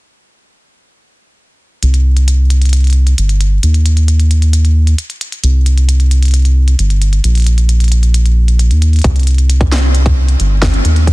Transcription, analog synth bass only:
1.83 3.14 C2 loud
3.18 3.59 G1 medium
3.63 4.94 D#2 loud
5.43 6.75 C2 loud
6.79 7.20 G1 medium
7.24 8.72 A#1 loud
8.71 9.00 D#2 medium
9.04 10.36 C2 loud
10.40 10.81 G1 medium
10.85 11.12 D#2 loud

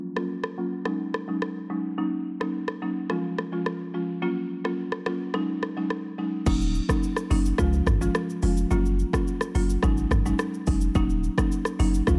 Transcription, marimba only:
0.16 0.34 F#3 medium
0.16 0.34 A#3 medium
0.16 0.35 C#4 medium
0.16 0.35 F4 medium
0.57 0.77 F#3 medium
0.57 0.77 A#3 medium
0.57 0.77 C#4 medium
0.57 0.77 F4 medium
0.85 1.25 F#3 medium
0.85 1.25 G#3 medium
0.85 1.25 C#4 medium
0.85 1.25 D#4 medium
1.28 1.67 F#3 medium
1.28 1.67 G#3 medium
1.28 1.67 C#4 medium
1.28 1.67 D#4 medium
1.70 1.96 F#3 medium
1.70 1.96 G#3 medium
1.70 1.96 C#4 medium
1.70 1.96 D#4 medium
1.98 2.17 F#3 medium
1.98 2.17 A#3 medium
1.98 2.17 C#4 medium
1.98 2.17 D#4 loud
2.40 2.59 F#3 medium
2.40 2.59 A#3 medium
2.40 2.59 C#4 medium
2.40 2.59 D#4 medium
2.82 3.01 F#3 medium
2.82 3.01 A#3 medium
2.82 3.01 C#4 medium
2.82 3.01 D#4 medium
3.10 3.49 F3 medium
3.10 3.49 G#3 medium
3.10 3.49 C#4 medium
3.10 3.49 F4 medium
3.52 3.91 F3 medium
3.52 3.91 G#3 medium
3.52 3.91 C#4 medium
3.52 3.91 F4 medium
3.94 4.20 F3 medium
3.94 4.20 G#3 medium
3.94 4.20 C#4 medium
3.94 4.20 F4 medium
4.22 4.41 F#3 medium
4.22 4.41 A#3 medium
4.22 4.41 C#4 medium
4.22 4.41 F4 loud
4.65 4.83 F#3 medium
4.65 4.83 A#3 medium
4.65 4.83 C#4 medium
4.65 4.83 F4 medium
5.06 5.25 F#3 medium
5.06 5.25 A#3 medium
5.06 5.25 C#4 medium
5.06 5.25 F4 medium
5.34 5.73 F#3 medium
5.34 5.74 G#3 medium
5.34 5.74 C#4 medium
5.34 5.74 D#4 loud
5.77 6.15 F#3 medium
5.77 6.15 G#3 medium
5.77 6.15 C#4 medium
5.77 6.15 D#4 medium
6.18 6.44 F#3 medium
6.18 6.44 G#3 medium
6.18 6.44 C#4 medium
6.18 6.45 D#4 medium
6.46 6.65 F#3 loud
6.46 6.65 A#3 medium
6.46 6.66 C#4 medium
6.46 6.66 D#4 loud
6.89 7.07 F#3 medium
6.89 7.07 A#3 medium
6.89 7.07 C#4 medium
6.89 7.08 D#4 medium
7.30 7.50 F#3 medium
7.30 7.50 A#3 medium
7.30 7.50 C#4 medium
7.30 7.50 D#4 medium
7.58 7.98 F3 medium
7.58 7.98 G#3 medium
7.58 7.98 C#4 medium
7.58 7.98 F4 loud
8.01 8.39 F3 medium
8.01 8.40 G#3 medium
8.01 8.40 C#4 medium
8.01 8.40 F4 medium
8.43 8.69 F3 medium
8.43 8.69 G#3 medium
8.43 8.69 C#4 medium
8.43 8.69 F4 medium
8.71 8.90 F#3 medium
8.71 8.90 A#3 medium
8.71 8.90 C#4 medium
8.71 8.90 F4 loud
9.13 9.32 F#3 medium
9.13 9.32 A#3 medium
9.13 9.32 C#4 medium
9.13 9.32 F4 medium
9.55 9.74 F#3 medium
9.55 9.74 A#3 medium
9.55 9.74 C#4 medium
9.55 9.74 F4 medium
9.83 10.22 F#3 medium
9.83 10.22 G#3 medium
9.83 10.22 C#4 medium
9.83 10.22 D#4 loud
10.25 10.64 F#3 medium
10.25 10.64 G#3 medium
10.25 10.64 C#4 medium
10.25 10.64 D#4 medium
10.67 10.93 F#3 medium
10.67 10.93 G#3 medium
10.67 10.93 C#4 medium
10.67 10.93 D#4 medium
10.95 11.14 F#3 loud
10.95 11.14 A#3 medium
10.95 11.14 C#4 medium
10.95 11.14 D#4 loud
11.38 11.56 F#3 medium
11.38 11.56 A#3 medium
11.38 11.56 C#4 medium
11.38 11.56 D#4 medium
11.79 11.98 F#3 medium
11.79 11.98 A#3 medium
11.79 11.98 C#4 medium
11.79 11.99 D#4 medium
12.07 12.18 F3 medium
12.07 12.18 G#3 medium
12.07 12.18 C#4 medium
12.07 12.18 F4 loud

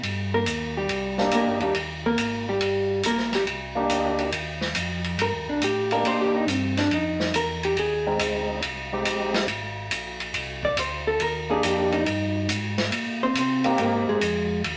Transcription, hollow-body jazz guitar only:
0.34 0.74 A#3 medium
0.34 0.73 A#4 medium
0.77 1.30 G3 soft
0.77 1.29 G4 medium
1.35 1.62 A#3 medium
1.35 1.62 A#4 medium
1.62 1.76 G3 soft
1.62 1.75 G4 soft
2.06 2.45 A#3 medium
2.06 2.45 A#4 medium
2.49 3.01 G3 soft
2.49 3.01 G4 medium
3.06 3.34 A#3 medium
3.06 3.33 A#4 medium
3.35 3.43 G3 medium
3.35 3.43 G4 medium
5.22 5.49 A#4 medium
5.49 5.62 D4 soft
5.64 5.91 G4 medium
5.92 6.05 A#4 medium
6.07 6.20 C5 medium
6.22 6.34 G4 medium
6.36 6.50 D#4 medium
6.50 6.77 C4 medium
6.78 6.91 D4 medium
6.94 7.32 D#4 medium
7.36 7.63 A#4 medium
7.65 7.77 G4 medium
7.79 8.46 G#4 medium
10.65 10.78 D5 medium
10.79 11.07 C5 medium
11.07 11.20 A4 medium
11.22 11.50 A#4 medium
11.51 11.64 G#4 medium
11.65 11.93 G4 medium
11.94 12.46 D#4 medium
13.23 13.36 C4 medium
13.23 13.36 C5 medium
13.39 13.78 C4 medium
13.39 13.77 C5 medium
13.82 14.08 A#3 medium
13.82 14.08 A#4 medium
14.09 14.61 G#3 medium
14.09 14.61 G#4 medium

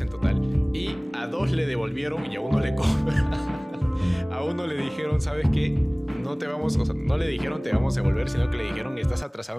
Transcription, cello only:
0.23 0.49 C2 loud
1.39 2.14 C2 medium
2.51 2.77 C#2 loud
2.83 3.10 D2 loud
4.00 4.94 F2 medium
5.44 5.71 D2 loud
6.61 7.36 D2 medium
7.72 8.26 C2 loud

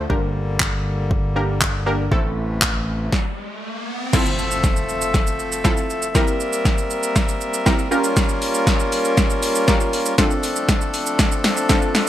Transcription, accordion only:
0.10 2.10 D3 medium
0.10 2.10 G3 medium
0.10 2.10 A#3 medium
2.11 3.11 C3 medium
2.11 3.11 E3 medium
2.11 3.11 A3 medium
4.13 6.13 F3 medium
4.13 6.13 A3 medium
4.13 6.13 C4 medium
4.13 6.13 A4 medium
4.13 7.88 E5 medium
6.15 10.14 G3 medium
6.15 7.90 A#3 medium
6.15 7.90 C4 medium
6.15 7.90 A#4 medium
7.91 10.16 A#3 medium
7.91 10.16 C#4 medium
7.91 10.16 F4 medium
7.91 10.16 A#4 medium
10.18 12.08 F3 medium
10.18 12.08 A3 medium
10.18 12.08 C4 medium
10.18 12.08 D4 medium
10.18 12.08 A4 medium

